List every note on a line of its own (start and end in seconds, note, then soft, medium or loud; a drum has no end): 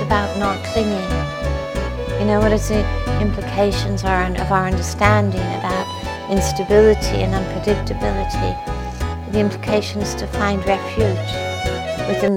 0.10 0.42 E2 medium
0.10 0.30 E3 medium
0.10 0.30 B3 medium
0.10 0.30 D4 medium
0.10 0.30 G#4 medium
0.10 0.46 E5 medium
0.42 0.75 F#2 medium
0.42 0.54 E3 medium
0.42 0.54 B3 medium
0.42 0.54 D4 medium
0.42 0.54 G#4 medium
0.42 0.63 F#5 loud
0.66 0.95 E5 loud
0.75 1.07 E2 medium
0.75 0.96 E3 medium
0.75 0.97 B3 medium
0.75 0.97 D4 medium
0.75 0.97 G#4 medium
1.00 1.47 D5 medium
1.08 1.27 D2 medium
1.08 1.20 E3 medium
1.08 1.20 B3 medium
1.08 1.20 D4 medium
1.08 1.20 G#4 loud
1.28 muted upright bass stroke soft
1.42 1.60 C#2 medium
1.42 1.62 E3 medium
1.42 1.63 G3 medium
1.42 1.63 C#4 medium
1.42 1.63 E4 medium
1.42 1.63 A4 medium
1.46 1.96 C#5 medium
1.61 muted upright bass stroke soft
1.75 2.07 B1 medium
1.75 1.86 E3 medium
1.75 1.86 G3 medium
1.75 1.86 C#4 medium
1.75 1.86 E4 medium
1.75 1.86 A4 medium
1.97 2.43 B4 medium
2.07 2.40 A1 medium
2.07 2.28 E3 medium
2.07 2.28 G3 medium
2.07 2.29 C#4 medium
2.07 2.28 E4 medium
2.07 2.28 A4 medium
2.40 2.72 G1 medium
2.40 2.51 E3 medium
2.40 2.52 G3 medium
2.40 2.52 C#4 medium
2.40 2.52 E4 medium
2.40 2.52 A4 medium
2.40 2.60 C#5 medium
2.60 3.55 D5 medium
2.73 3.05 E1 medium
2.73 2.93 E3 medium
2.73 2.93 B3 medium
2.73 2.94 D4 medium
2.73 2.94 G#4 medium
3.06 3.38 F#1 medium
3.06 3.17 E3 medium
3.06 3.17 B3 medium
3.06 3.17 D4 medium
3.06 3.18 G#4 medium
3.39 3.71 G#1 medium
3.39 3.60 E3 medium
3.39 3.60 B3 medium
3.39 3.60 D4 medium
3.39 3.61 G#4 medium
3.72 4.04 A1 medium
3.72 3.83 E3 medium
3.72 3.83 B3 loud
3.72 3.83 D4 medium
3.72 3.83 G#4 medium
4.05 4.37 B1 medium
4.05 4.26 B2 medium
4.05 4.26 F#3 medium
4.05 4.26 A3 medium
4.05 4.26 D4 medium
4.05 4.26 F#4 medium
4.38 4.70 D2 medium
4.38 4.49 B2 medium
4.38 4.49 F#3 medium
4.38 4.49 A3 medium
4.38 4.49 D4 medium
4.38 4.49 F#4 medium
4.71 5.03 E2 medium
4.71 4.92 E3 medium
4.71 4.92 B3 medium
4.71 4.92 D4 medium
4.71 4.92 G#4 medium
5.04 5.36 G#2 medium
5.04 5.15 E3 medium
5.04 5.15 B3 medium
5.04 5.15 D4 medium
5.04 5.15 G#4 medium
5.29 5.42 E5 medium
5.37 5.69 A2 medium
5.37 5.57 E3 medium
5.37 5.57 G3 medium
5.37 5.57 C#4 medium
5.37 5.57 E4 medium
5.37 5.58 A4 medium
5.41 5.63 G5 medium
5.61 5.73 A5 medium
5.70 6.02 F#2 medium
5.70 5.81 E3 medium
5.70 5.81 G3 medium
5.70 5.81 C#4 medium
5.70 5.81 E4 medium
5.70 5.81 A4 medium
5.70 6.03 B5 medium
6.03 6.35 E2 medium
6.03 6.24 E3 medium
6.03 6.24 G3 medium
6.03 6.24 C#4 medium
6.03 6.24 E4 medium
6.03 6.25 A4 medium
6.03 6.15 A5 medium
6.27 6.69 G5 medium
6.36 6.55 D2 medium
6.36 6.47 E3 medium
6.36 6.47 G3 medium
6.36 6.48 C#4 medium
6.36 6.48 E4 medium
6.36 6.48 A4 medium
6.56 muted upright bass stroke soft
6.69 7.01 C#2 medium
6.69 6.90 E3 medium
6.69 6.90 G3 medium
6.69 6.90 C#4 medium
6.69 6.90 E4 medium
6.69 6.90 A4 medium
6.73 7.26 F#5 medium
7.02 7.34 A1 loud
7.02 7.13 E3 medium
7.02 7.14 G3 medium
7.02 7.14 C#4 medium
7.02 7.14 E4 medium
7.02 7.14 A4 medium
7.25 7.70 E5 medium
7.35 7.67 G1 medium
7.35 7.55 E3 medium
7.35 7.56 G3 medium
7.35 7.56 C#4 medium
7.35 7.56 E4 medium
7.35 7.56 A4 medium
7.68 8.00 F#1 medium
7.68 7.79 E3 medium
7.68 7.79 G3 loud
7.68 7.79 C#4 medium
7.68 7.79 E4 medium
7.68 7.79 A4 loud
7.68 7.79 F#5 medium
7.91 8.84 G#5 medium
8.00 8.33 E1 medium
8.00 8.21 E3 medium
8.00 8.21 B3 medium
8.00 8.22 D4 medium
8.00 8.22 G#4 medium
8.33 8.52 G#1 medium
8.33 8.45 E3 medium
8.33 8.45 B3 medium
8.33 8.45 D4 medium
8.33 8.45 G#4 medium
8.55 muted upright bass stroke soft
8.67 9.00 B1 medium
8.67 8.87 E3 medium
8.67 8.87 B3 medium
8.67 8.87 D4 medium
8.67 8.88 G#4 medium
9.00 9.33 E2 medium
9.00 9.11 E3 medium
9.00 9.11 B3 medium
9.00 9.11 D4 loud
9.00 9.12 G#4 loud
9.33 9.66 G#2 medium
9.33 9.54 D3 medium
9.33 9.54 F#3 medium
9.33 9.54 B3 medium
9.33 9.54 F#4 medium
9.33 9.54 G#4 medium
9.66 9.98 F#2 medium
9.66 9.78 D3 medium
9.66 9.78 F#3 medium
9.66 9.78 B3 medium
9.66 9.78 F#4 medium
9.66 9.78 G#4 medium
9.99 10.32 C#2 medium
9.99 10.20 C#3 medium
9.99 10.20 A3 medium
9.99 10.20 B3 medium
9.99 10.21 F4 medium
9.99 10.21 A4 medium
10.33 10.65 E2 medium
10.33 10.44 C#3 medium
10.33 10.44 A3 medium
10.33 10.44 B3 medium
10.33 10.44 F4 loud
10.33 10.44 A4 medium
10.54 11.02 C#5 medium
10.66 10.97 F#2 medium
10.66 10.86 C#3 medium
10.66 10.86 E3 medium
10.66 10.86 A3 medium
10.66 10.86 C#4 medium
10.66 10.86 F#4 medium
10.98 11.30 G#2 medium
10.98 11.10 C#3 medium
10.98 11.10 E3 medium
10.98 11.10 A3 medium
10.98 11.10 C#4 medium
10.98 11.11 F#4 medium
10.98 11.21 E5 medium
11.20 11.85 F#5 loud
11.31 11.63 F#2 medium
11.31 11.53 C#3 medium
11.31 11.52 E3 medium
11.31 11.53 A3 medium
11.31 11.53 C#4 medium
11.31 11.53 F#4 medium
11.64 11.96 E2 medium
11.64 11.76 C#3 medium
11.64 11.76 E3 medium
11.64 11.76 A3 medium
11.64 11.76 C#4 loud
11.64 11.76 F#4 medium
11.87 12.00 E5 medium
11.97 12.28 B1 medium
11.97 12.18 B2 medium
11.97 12.18 F#3 medium
11.97 12.18 A3 medium
11.97 12.18 D#4 medium
11.97 12.18 F#4 medium
11.97 12.22 D#5 loud
12.20 12.28 C#5 medium